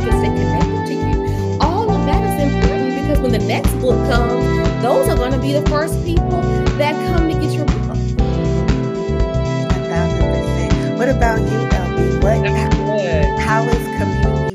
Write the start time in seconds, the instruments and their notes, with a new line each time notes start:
Already playing: tine electric piano D3 A3 B3 F#4, french horn section B3
0.01 string section G4 G5, closed hi-hat
0.10 fingered electric bass G1, tine electric piano E3 B3 D4 G4, french horn section E3 G3 D4 G4, string section A4 A5, kick, closed hi-hat
0.25 closed hi-hat
0.37 fingered electric bass G1, open hi-hat
0.50 closed hi-hat
0.62 fingered electric bass G2, kick, snare, clap
0.76 closed hi-hat
0.87 open hi-hat
1.01 fingered electric bass G1, closed hi-hat
1.13 kick, closed hi-hat
1.27 fingered electric bass G1, closed hi-hat
1.38 fingered electric bass G2, open hi-hat
1.52 closed hi-hat
1.63 fingered electric bass G2, kick, snare, clap
1.78 closed hi-hat
1.86 fingered electric bass A#1, tine electric piano F3 A#3 C#4 G4, french horn section F3 G3 A#3 D4 G4, string section G4 G5, open hi-hat
1.94 tine electric piano D4
2.02 closed hi-hat
2.13 fingered electric bass A#1, kick, closed hi-hat
2.27 closed hi-hat
2.38 fingered electric bass A#1, open hi-hat
2.52 closed hi-hat
2.63 fingered electric bass A#2, kick, snare, clap
2.78 closed hi-hat
2.90 open hi-hat
3.03 fingered electric bass A#1, closed hi-hat
3.15 kick, closed hi-hat
3.29 fingered electric bass A#1, closed hi-hat
3.40 fingered electric bass A#2, open hi-hat
3.55 closed hi-hat
3.65 fingered electric bass A#1, kick, snare, clap
3.80 closed hi-hat
3.88 fingered electric bass C2, tine electric piano E3 A3 C4 G4, french horn section E3 G3 A3 C4, string section E4 E5, open hi-hat
4.05 closed hi-hat
4.15 kick, closed hi-hat
4.29 closed hi-hat
4.41 fingered electric bass C2, open hi-hat
4.54 closed hi-hat
4.65 fingered electric bass C3, kick, snare, clap
4.80 closed hi-hat
4.92 open hi-hat
5.06 fingered electric bass C2, closed hi-hat
5.17 kick, closed hi-hat
5.31 fingered electric bass C2, closed hi-hat
5.42 fingered electric bass C3, open hi-hat
5.56 closed hi-hat
5.66 fingered electric bass C3, kick, snare, clap
5.81 closed hi-hat
5.92 fingered electric bass C2, open hi-hat
6.06 fingered electric bass A1, closed hi-hat
6.15 fingered electric bass B1, tine electric piano D3 A3 B3 F#4, french horn section D3 F#3 B3 F#4, string section F#4 F#5, kick, closed hi-hat
6.31 closed hi-hat
6.42 fingered electric bass B1, open hi-hat
6.55 closed hi-hat
6.67 fingered electric bass B2, kick, snare, clap
6.81 closed hi-hat
6.92 open hi-hat
7.06 fingered electric bass B1, closed hi-hat
7.18 kick, closed hi-hat
7.32 fingered electric bass B1, closed hi-hat
7.43 fingered electric bass B2, open hi-hat
7.58 closed hi-hat
7.68 fingered electric bass B1, kick, snare, clap
7.83 closed hi-hat
7.94 fingered electric bass B1, open hi-hat
8.08 closed hi-hat
8.17 fingered electric bass C2, tine electric piano E3 A3 C4 G4, french horn section E3 G3 A3 C4 G4, string section E4 E5, kick, crash
8.33 closed hi-hat
8.44 fingered electric bass C2, open hi-hat
8.58 closed hi-hat
8.69 fingered electric bass C3, kick, snare, clap
8.83 closed hi-hat
8.95 open hi-hat
9.08 fingered electric bass D2, closed hi-hat
9.20 kick, closed hi-hat
9.34 fingered electric bass C2, closed hi-hat
9.45 fingered electric bass C3, open hi-hat
9.60 closed hi-hat
9.70 fingered electric bass C3, kick, snare, clap
9.85 closed hi-hat
9.96 fingered electric bass E2, open hi-hat
10.10 fingered electric bass B1, closed hi-hat
10.19 fingered electric bass C2, tine electric piano E3 A3 C4 D4, french horn section B4, kick, closed hi-hat
10.34 closed hi-hat
10.46 fingered electric bass C2, open hi-hat
10.60 closed hi-hat
10.71 fingered electric bass C3, kick, snare, clap
10.86 closed hi-hat
10.97 open hi-hat
11.11 fingered electric bass C2, closed hi-hat
11.22 kick, closed hi-hat
11.36 fingered electric bass C2, closed hi-hat
11.47 fingered electric bass C3, string section G4 G5, open hi-hat
11.61 closed hi-hat
11.71 fingered electric bass C2, kick, snare, clap
11.86 closed hi-hat
11.97 fingered electric bass C2, tine electric piano E3 A3 C4 G4, open hi-hat
12.11 closed hi-hat
12.21 fingered electric bass D2, tine electric piano D3 A3 C4 F#4, french horn section D3 C4, string section A4 A5, kick, closed hi-hat
12.29 tine electric piano G4
12.35 closed hi-hat
12.47 fingered electric bass D2, open hi-hat
12.60 closed hi-hat
12.72 fingered electric bass D3, kick, snare, clap
12.86 closed hi-hat
12.98 open hi-hat
13.11 fingered electric bass E2, closed hi-hat
13.23 kick, closed hi-hat
13.37 fingered electric bass D2, closed hi-hat
13.47 fingered electric bass D3, open hi-hat
13.62 closed hi-hat
13.72 fingered electric bass D3, kick, snare, clap
13.87 closed hi-hat
13.98 fingered electric bass G2, open hi-hat
14.12 fingered electric bass C2, closed hi-hat
14.22 fingered electric bass D2, tine electric piano D3 A3 C4 A4, french horn section F#4, kick, closed hi-hat
14.36 closed hi-hat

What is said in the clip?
can stay connected to you all of that is important because when the next book comes those are going to be the first people that come to get your book mm-hmm, mm-hmm. A thousand percent. What about you, LB? What good. how is community